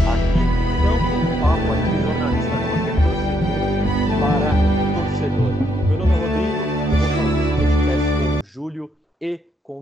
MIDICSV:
0, 0, Header, 1, 10, 480
1, 0, Start_track
1, 0, Key_signature, 1, "minor"
1, 0, Tempo, 437956
1, 1575, Time_signature, 7, 3, 24, 8
1, 9214, End_track
2, 0, Start_track
2, 0, Title_t, "Violin section"
2, 0, Program_c, 0, 48
2, 0, Note_on_c, 0, 76, 87
2, 350, Note_off_c, 0, 76, 0
2, 394, Note_on_c, 0, 83, 94
2, 1570, Note_on_c, 0, 81, 84
2, 1584, Note_off_c, 0, 83, 0
2, 2043, Note_off_c, 0, 81, 0
2, 2056, Note_on_c, 0, 79, 82
2, 2295, Note_off_c, 0, 79, 0
2, 2304, Note_on_c, 0, 83, 83
2, 2539, Note_off_c, 0, 83, 0
2, 2548, Note_on_c, 0, 81, 98
2, 3257, Note_on_c, 0, 79, 91
2, 3261, Note_off_c, 0, 81, 0
2, 3726, Note_off_c, 0, 79, 0
2, 3739, Note_on_c, 0, 79, 94
2, 4207, Note_off_c, 0, 79, 0
2, 4211, Note_on_c, 0, 83, 106
2, 4448, Note_off_c, 0, 83, 0
2, 4463, Note_on_c, 0, 81, 94
2, 4934, Note_on_c, 0, 79, 91
2, 4939, Note_off_c, 0, 81, 0
2, 5414, Note_off_c, 0, 79, 0
2, 5417, Note_on_c, 0, 74, 73
2, 5651, Note_off_c, 0, 74, 0
2, 6608, Note_on_c, 0, 81, 90
2, 7527, Note_off_c, 0, 81, 0
2, 7582, Note_on_c, 0, 86, 102
2, 7817, Note_on_c, 0, 88, 92
2, 7818, Note_off_c, 0, 86, 0
2, 8292, Note_on_c, 0, 86, 90
2, 8296, Note_off_c, 0, 88, 0
2, 9214, Note_off_c, 0, 86, 0
2, 9214, End_track
3, 0, Start_track
3, 0, Title_t, "Violin section"
3, 0, Program_c, 1, 48
3, 0, Note_on_c, 1, 67, 71
3, 0, Note_on_c, 1, 71, 62
3, 3212, Note_off_c, 1, 67, 0
3, 3216, Note_off_c, 1, 71, 0
3, 3263, Note_on_c, 1, 71, 63
3, 3266, Note_on_c, 1, 67, 69
3, 6575, Note_off_c, 1, 71, 0
3, 6577, Note_off_c, 1, 67, 0
3, 6622, Note_on_c, 1, 74, 70
3, 6629, Note_on_c, 1, 66, 68
3, 9214, Note_off_c, 1, 66, 0
3, 9214, Note_off_c, 1, 74, 0
3, 9214, End_track
4, 0, Start_track
4, 0, Title_t, "Viola section"
4, 0, Program_c, 2, 48
4, 0, Note_on_c, 2, 59, 68
4, 0, Note_on_c, 2, 64, 64
4, 3214, Note_off_c, 2, 59, 0
4, 3214, Note_off_c, 2, 64, 0
4, 3252, Note_on_c, 2, 62, 75
4, 3254, Note_on_c, 2, 59, 64
4, 6569, Note_off_c, 2, 62, 0
4, 6570, Note_off_c, 2, 59, 0
4, 6619, Note_on_c, 2, 62, 70
4, 6620, Note_on_c, 2, 57, 67
4, 9214, Note_off_c, 2, 57, 0
4, 9214, Note_off_c, 2, 62, 0
4, 9214, End_track
5, 0, Start_track
5, 0, Title_t, "Cello section"
5, 0, Program_c, 3, 48
5, 0, Note_on_c, 3, 52, 69
5, 349, Note_off_c, 3, 52, 0
5, 381, Note_on_c, 3, 59, 78
5, 1574, Note_on_c, 3, 57, 69
5, 1578, Note_off_c, 3, 59, 0
5, 2045, Note_off_c, 3, 57, 0
5, 2055, Note_on_c, 3, 55, 72
5, 2295, Note_off_c, 3, 55, 0
5, 2295, Note_on_c, 3, 59, 71
5, 2535, Note_off_c, 3, 59, 0
5, 2535, Note_on_c, 3, 57, 83
5, 3240, Note_off_c, 3, 57, 0
5, 3261, Note_on_c, 3, 55, 72
5, 3725, Note_off_c, 3, 55, 0
5, 3738, Note_on_c, 3, 55, 78
5, 4207, Note_off_c, 3, 55, 0
5, 4212, Note_on_c, 3, 59, 92
5, 4453, Note_off_c, 3, 59, 0
5, 4467, Note_on_c, 3, 57, 72
5, 4931, Note_off_c, 3, 57, 0
5, 4947, Note_on_c, 3, 55, 79
5, 5413, Note_on_c, 3, 50, 67
5, 5421, Note_off_c, 3, 55, 0
5, 5654, Note_off_c, 3, 50, 0
5, 6616, Note_on_c, 3, 57, 82
5, 7531, Note_off_c, 3, 57, 0
5, 7578, Note_on_c, 3, 62, 80
5, 7816, Note_off_c, 3, 62, 0
5, 7821, Note_on_c, 3, 64, 69
5, 8298, Note_off_c, 3, 64, 0
5, 8307, Note_on_c, 3, 62, 70
5, 9214, Note_off_c, 3, 62, 0
5, 9214, End_track
6, 0, Start_track
6, 0, Title_t, "French horn section"
6, 0, Program_c, 4, 60
6, 0, Note_on_c, 4, 52, 80
6, 346, Note_off_c, 4, 52, 0
6, 374, Note_on_c, 4, 59, 88
6, 1574, Note_off_c, 4, 59, 0
6, 1577, Note_on_c, 4, 57, 79
6, 2046, Note_off_c, 4, 57, 0
6, 2060, Note_on_c, 4, 55, 71
6, 2297, Note_off_c, 4, 55, 0
6, 2298, Note_on_c, 4, 59, 68
6, 2536, Note_off_c, 4, 59, 0
6, 2541, Note_on_c, 4, 57, 80
6, 3258, Note_off_c, 4, 57, 0
6, 3262, Note_on_c, 4, 55, 90
6, 3729, Note_off_c, 4, 55, 0
6, 3744, Note_on_c, 4, 55, 75
6, 4210, Note_off_c, 4, 55, 0
6, 4231, Note_on_c, 4, 59, 90
6, 4463, Note_off_c, 4, 59, 0
6, 4469, Note_on_c, 4, 57, 85
6, 4932, Note_off_c, 4, 57, 0
6, 4934, Note_on_c, 4, 55, 89
6, 5404, Note_off_c, 4, 55, 0
6, 5429, Note_on_c, 4, 50, 67
6, 5657, Note_off_c, 4, 50, 0
6, 6603, Note_on_c, 4, 57, 87
6, 7525, Note_off_c, 4, 57, 0
6, 7580, Note_on_c, 4, 62, 80
6, 7817, Note_on_c, 4, 64, 81
6, 7818, Note_off_c, 4, 62, 0
6, 8286, Note_off_c, 4, 64, 0
6, 8289, Note_on_c, 4, 62, 89
6, 9214, Note_off_c, 4, 62, 0
6, 9214, End_track
7, 0, Start_track
7, 0, Title_t, "Timpani"
7, 0, Program_c, 5, 47
7, 0, Note_on_c, 5, 40, 79
7, 572, Note_off_c, 5, 40, 0
7, 9214, End_track
8, 0, Start_track
8, 0, Title_t, "Double bass section"
8, 0, Program_c, 6, 48
8, 0, Note_on_c, 6, 28, 68
8, 3212, Note_off_c, 6, 28, 0
8, 3256, Note_on_c, 6, 31, 66
8, 6571, Note_off_c, 6, 31, 0
8, 6621, Note_on_c, 6, 38, 74
8, 9214, Note_off_c, 6, 38, 0
8, 9214, End_track
9, 0, Start_track
9, 0, Title_t, "Tuba"
9, 0, Program_c, 7, 58
9, 0, Note_on_c, 7, 28, 70
9, 3213, Note_off_c, 7, 28, 0
9, 3260, Note_on_c, 7, 31, 65
9, 6628, Note_on_c, 7, 38, 68
9, 6644, Note_off_c, 7, 31, 0
9, 9214, Note_off_c, 7, 38, 0
9, 9214, End_track
10, 0, Start_track
10, 0, Title_t, "Taiko and cinematic ensemble drums"
10, 382, Note_on_c, 9, 47, 61
10, 491, Note_off_c, 9, 47, 0
10, 859, Note_on_c, 9, 41, 75
10, 969, Note_off_c, 9, 41, 0
10, 1103, Note_on_c, 9, 47, 48
10, 1213, Note_off_c, 9, 47, 0
10, 1341, Note_on_c, 9, 47, 54
10, 1451, Note_off_c, 9, 47, 0
10, 1577, Note_on_c, 9, 41, 82
10, 1687, Note_off_c, 9, 41, 0
10, 2059, Note_on_c, 9, 47, 58
10, 2168, Note_off_c, 9, 47, 0
10, 2536, Note_on_c, 9, 41, 75
10, 2645, Note_off_c, 9, 41, 0
10, 2781, Note_on_c, 9, 47, 43
10, 2890, Note_off_c, 9, 47, 0
10, 3023, Note_on_c, 9, 47, 48
10, 3132, Note_off_c, 9, 47, 0
10, 3259, Note_on_c, 9, 41, 93
10, 3369, Note_off_c, 9, 41, 0
10, 3743, Note_on_c, 9, 47, 57
10, 3853, Note_off_c, 9, 47, 0
10, 4221, Note_on_c, 9, 41, 73
10, 4331, Note_off_c, 9, 41, 0
10, 4468, Note_on_c, 9, 47, 45
10, 4577, Note_off_c, 9, 47, 0
10, 4710, Note_on_c, 9, 47, 58
10, 4819, Note_off_c, 9, 47, 0
10, 4951, Note_on_c, 9, 41, 92
10, 5060, Note_off_c, 9, 41, 0
10, 5905, Note_on_c, 9, 45, 76
10, 6014, Note_off_c, 9, 45, 0
10, 6142, Note_on_c, 9, 48, 78
10, 6252, Note_off_c, 9, 48, 0
10, 6384, Note_on_c, 9, 43, 70
10, 6494, Note_off_c, 9, 43, 0
10, 6624, Note_on_c, 9, 41, 84
10, 6733, Note_off_c, 9, 41, 0
10, 7588, Note_on_c, 9, 41, 68
10, 7697, Note_off_c, 9, 41, 0
10, 8304, Note_on_c, 9, 41, 92
10, 8414, Note_off_c, 9, 41, 0
10, 9214, End_track
0, 0, End_of_file